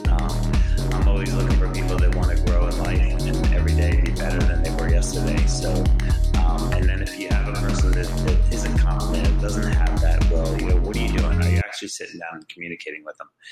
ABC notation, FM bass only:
X:1
M:4/4
L:1/16
Q:"Swing 16ths" 1/4=124
K:Ebdor
V:1 name="FM bass" clef=bass
z4 E,,,2 z8 z2 | z2 E,,,3 z8 E,,3 | z4 E,,,2 z8 z2 | z2 E,,,3 z2 F,,,3 z6 |
z4 F,,,2 z8 z2 | z2 F,,,3 z8 F,,3 |]